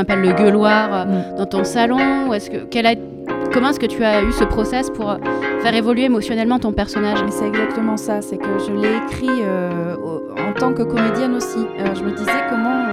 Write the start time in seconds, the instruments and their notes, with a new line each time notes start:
Already playing: tine electric piano C#4 F4 F#4 A#4 D#5
0.10 upright bass C#2, hollow-body jazz guitar F#4 C#5 F5
0.27 upright bass D#2, tine electric piano C#4 F#4 A#4 F5
0.31 tine electric piano D#5
0.69 hollow-body jazz guitar F#4 C#5 F5
0.97 upright bass F#2
1.56 upright bass D#2, tine electric piano C#4 F4 F#4 A#4 C#5
1.83 upright bass D#3
1.98 hollow-body jazz guitar F#4 C#5 F5, muted upright bass stroke
2.26 upright bass A#1
2.87 upright bass C#2
3.27 upright bass A#1, tine electric piano C4 D#4 F4 G#4 C5
3.33 tine electric piano C#4
3.51 hollow-body jazz guitar C#4 G#4 C5
4.13 hollow-body jazz guitar C#4 G#4 C5
4.37 upright bass A#1, tine electric piano C#4 D#4 F4 G#4 C5
5.01 upright bass C#2
5.22 upright bass A#2, tine electric piano C#4 D#4 F4 G#4
5.26 tine electric piano C5
5.42 hollow-body jazz guitar C#4 G#4 C5, muted upright bass stroke
5.68 upright bass F2
6.28 upright bass A#1
6.94 upright bass G#1, hollow-body jazz guitar C#4 G#4 C5
7.11 upright bass A#1, tine electric piano C#4 D#4 F4 G#4
7.15 tine electric piano C5
7.54 hollow-body jazz guitar C4 G4 B4
7.71 hollow-body jazz guitar C#4 G#4 C5
7.82 upright bass C#2
8.40 upright bass A#1, tine electric piano C#4 D#4 F4 G#4 C5
8.68 upright bass A#2
8.83 hollow-body jazz guitar C#4 G#4 C5, muted upright bass stroke
9.11 upright bass F2
9.28 tine electric piano C5
9.71 upright bass G#2
10.37 upright bass C#2, hollow-body jazz guitar C#4 G#4 C5
10.55 upright bass D#2, string machine D#3 C#4 D#4 F5, tine electric piano F#3 C#4 F4 A#4
10.97 hollow-body jazz guitar F4 C5 E5, tine electric piano G#4
11.14 hollow-body jazz guitar F#4 C#5 F5
11.25 muted upright bass stroke
11.41 tine electric piano F#4
11.68 muted upright bass stroke
11.85 upright bass F2, tine electric piano F4
12.27 saxophone section C#3 A#3 F5, hollow-body jazz guitar F#4 C#5 F5
12.71 muted upright bass stroke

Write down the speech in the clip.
appelle le gueuloir euh, mm. dans ton salon? Est-ce que, a, Comment est-ce que tu as eu ce process pour faire évoluer émotionnellement ton personnage Mais c'est exactement ça. C'est que je l'ai écrit euh, en tant que comédienne aussi. Euh, je me disais comment